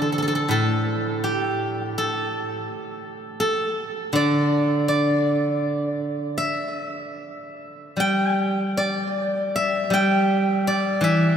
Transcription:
Already playing: D3 E3 D4 E4 G4 C5 D5
0.02 A4
0.12 A4
0.18 A4
0.22 A4
0.28 A4
0.35 A4
0.48 A2 A4
1.24 G4
1.98 A4
3.40 A4
4.13 D3 D5
4.88 D5
6.38 E5
7.97 G3 G5
8.77 D5
9.56 E5
9.90 G3 G5
10.67 D5
11.01 E3 E5

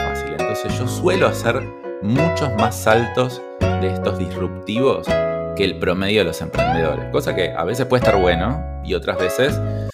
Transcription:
Already playing: C#2 C#4 F4 G#4 B4 F5
0.37 C#4 F#4 B4 D#5
0.68 G#1 C#4 G#4 B4
1.10 C#4 F4 B4
1.14 F4 C#5
1.42 C#4 F4 G#4 B4
1.64 B4
1.83 C#4 F4 B4
2.14 F#2 C#4 F#4 B4 C#5
2.19 E5
2.58 A#4 F#5
2.91 B4 G#5
3.29 C#4 F#4 C#5
3.42 F#5
3.60 F#2 C#4 F#4 A#4 C#5 F#5
4.02 C#4 F#4 C#5
4.34 C#4 F#4 A#4 C#5
4.76 C#4 F#4 C#5
5.05 E2 C#4 E4 G#4 B4
5.10 G#4 E5
6.21 C#4 E4 B4
6.53 B1 C#4 E4 G#4 B4
6.58 B4 G#5
6.96 C#4 E4 B4
7.28 C#4 E4 G#4 B4
7.70 C#4 E4 B4
8.00 C#2 C#4 E4 G#4 C#5
8.06 F#5
9.15 C#4 E4 G#4 C#5
9.20 E5
9.46 G#1 C#4 E4 G#4 C#5
9.67 D#5

